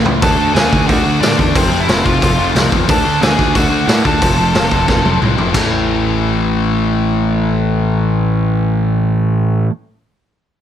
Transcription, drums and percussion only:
0.06 floor tom
0.22 kick, open hi-hat
0.56 snare, open hi-hat
0.73 kick
0.89 kick, open hi-hat
1.23 snare, open hi-hat
1.39 kick
1.55 kick, open hi-hat
1.89 snare, open hi-hat
2.06 kick
2.22 kick, open hi-hat
2.56 snare, open hi-hat
2.72 kick
2.89 kick, open hi-hat
3.22 snare, open hi-hat
3.39 kick
3.55 kick, open hi-hat
3.88 snare, open hi-hat
4.05 kick
4.22 kick, open hi-hat
4.55 snare, open hi-hat
4.71 kick
4.88 kick, snare
5.05 high tom
5.22 mid tom
5.38 floor tom
5.54 kick, crash

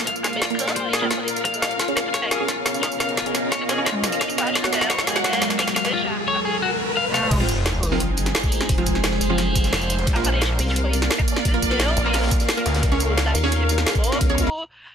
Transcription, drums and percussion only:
0.07 kick, closed hi-hat
0.16 tambourine
0.24 snare, closed hi-hat, tambourine
0.33 closed hi-hat
0.42 kick, snare, closed hi-hat
0.50 closed hi-hat
0.59 closed hi-hat, tambourine
0.68 snare
0.76 kick, closed hi-hat
0.93 snare, closed hi-hat, tambourine
1.11 kick, snare, closed hi-hat
1.28 closed hi-hat, tambourine
1.36 closed hi-hat, tambourine
1.45 kick, closed hi-hat
1.54 tambourine
1.62 snare, closed hi-hat, tambourine
1.71 closed hi-hat
1.79 kick, snare, closed hi-hat
1.88 closed hi-hat
1.97 snare, closed hi-hat, tambourine
2.14 kick, snare, closed hi-hat
2.31 snare, closed hi-hat, tambourine
2.48 kick, snare, closed hi-hat
2.66 snare, closed hi-hat, tambourine
2.74 closed hi-hat, tambourine
2.83 kick, snare, closed hi-hat
2.92 tambourine
3.00 snare, closed hi-hat, tambourine
3.09 closed hi-hat
3.17 kick, snare, closed hi-hat
3.26 closed hi-hat
3.35 snare, closed hi-hat, tambourine
3.52 kick, snare, closed hi-hat
3.69 snare, closed hi-hat, tambourine
3.86 kick, snare, closed hi-hat
4.04 snare, closed hi-hat, tambourine
4.12 closed hi-hat, tambourine
4.21 kick, snare, closed hi-hat
4.30 tambourine
4.38 snare, closed hi-hat, tambourine
4.47 closed hi-hat
4.55 kick, snare, closed hi-hat
4.64 snare, closed hi-hat
4.73 snare, closed hi-hat, tambourine
4.81 snare
4.90 kick, snare, closed hi-hat
4.99 snare
5.07 snare, closed hi-hat, tambourine
5.16 snare
5.24 kick, snare, closed hi-hat
5.33 snare
5.42 snare, closed hi-hat, tambourine
5.50 snare, closed hi-hat, tambourine
5.59 kick, snare, closed hi-hat
5.68 snare, tambourine
5.76 snare, closed hi-hat, tambourine
5.85 snare, closed hi-hat
7.14 snare
7.23 mid tom
7.31 kick, closed hi-hat, crash
7.40 snare, closed hi-hat
7.48 closed hi-hat, tambourine
7.66 snare, closed hi-hat
7.83 closed hi-hat, open hi-hat, tambourine
7.92 snare
8.00 closed hi-hat
8.17 closed hi-hat, tambourine
8.26 snare, closed hi-hat, tambourine
8.35 snare, closed hi-hat
8.43 kick, tambourine
8.52 closed hi-hat, tambourine
8.61 snare, closed hi-hat
8.69 kick, closed hi-hat
8.78 closed hi-hat
8.86 kick, closed hi-hat, tambourine
8.95 snare
9.03 snare, closed hi-hat
9.12 snare
9.21 closed hi-hat, tambourine
9.38 snare, closed hi-hat
9.55 kick, closed hi-hat, tambourine
9.64 snare, closed hi-hat, tambourine
9.73 snare, closed hi-hat
9.81 tambourine
9.90 closed hi-hat, tambourine
9.99 snare, closed hi-hat
10.07 kick, closed hi-hat
10.16 snare, closed hi-hat
10.24 closed hi-hat, tambourine
10.41 snare, closed hi-hat
10.59 closed hi-hat, open hi-hat, tambourine
10.67 snare
10.76 closed hi-hat
10.93 closed hi-hat, tambourine
11.02 snare, closed hi-hat, tambourine
11.10 snare, closed hi-hat
11.19 kick, tambourine
11.28 closed hi-hat, tambourine
11.36 snare, closed hi-hat
11.45 kick, closed hi-hat
11.54 closed hi-hat
11.62 kick, closed hi-hat, tambourine
11.71 snare
11.80 snare, closed hi-hat
11.88 snare
11.97 closed hi-hat, tambourine
12.13 snare, closed hi-hat
12.18 snare, closed hi-hat
12.23 snare, closed hi-hat
12.27 snare, closed hi-hat
12.31 kick, closed hi-hat, tambourine
12.40 snare, closed hi-hat, tambourine
12.48 snare, closed hi-hat
12.57 tambourine
12.66 snare, closed hi-hat, tambourine
12.74 snare, closed hi-hat
12.83 kick, closed hi-hat
12.92 snare, closed hi-hat
13.00 closed hi-hat, tambourine
13.17 snare, closed hi-hat
13.35 closed hi-hat, open hi-hat, tambourine
13.44 snare
13.52 closed hi-hat
13.69 closed hi-hat, tambourine
13.78 snare, closed hi-hat, tambourine
13.87 snare, closed hi-hat
13.95 kick, tambourine
14.04 closed hi-hat, tambourine
14.12 snare, closed hi-hat
14.21 kick, closed hi-hat
14.30 closed hi-hat
14.38 kick, closed hi-hat, tambourine
14.47 snare

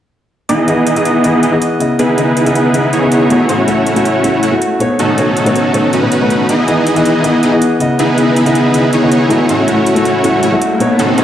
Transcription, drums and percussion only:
0.49 closed hi-hat
0.68 closed hi-hat
0.87 closed hi-hat
0.96 closed hi-hat
1.05 closed hi-hat
1.24 closed hi-hat
1.43 closed hi-hat
1.62 closed hi-hat
1.80 closed hi-hat
1.99 closed hi-hat
2.18 closed hi-hat
2.37 closed hi-hat
2.46 closed hi-hat
2.55 closed hi-hat
2.74 closed hi-hat
2.93 closed hi-hat
3.12 closed hi-hat
3.30 closed hi-hat
3.49 closed hi-hat
3.68 closed hi-hat
3.87 closed hi-hat
3.96 closed hi-hat
4.05 closed hi-hat
4.24 closed hi-hat
4.43 closed hi-hat
4.62 closed hi-hat
4.80 closed hi-hat
4.99 closed hi-hat
5.18 closed hi-hat
5.37 closed hi-hat
5.46 closed hi-hat
5.56 closed hi-hat
5.74 closed hi-hat
5.93 closed hi-hat
6.12 closed hi-hat
6.30 closed hi-hat
6.49 closed hi-hat
6.68 closed hi-hat
6.87 closed hi-hat
6.96 closed hi-hat
7.05 closed hi-hat
7.24 closed hi-hat
7.43 closed hi-hat
7.62 closed hi-hat
7.80 closed hi-hat
7.99 closed hi-hat
8.18 closed hi-hat
8.36 closed hi-hat
8.46 closed hi-hat
8.55 closed hi-hat
8.74 closed hi-hat
8.93 closed hi-hat
9.12 closed hi-hat
9.30 closed hi-hat
9.49 closed hi-hat
9.68 closed hi-hat
9.87 closed hi-hat
9.96 closed hi-hat
10.05 closed hi-hat
10.24 closed hi-hat
10.43 closed hi-hat
10.62 closed hi-hat
10.80 closed hi-hat
10.99 closed hi-hat
11.18 closed hi-hat

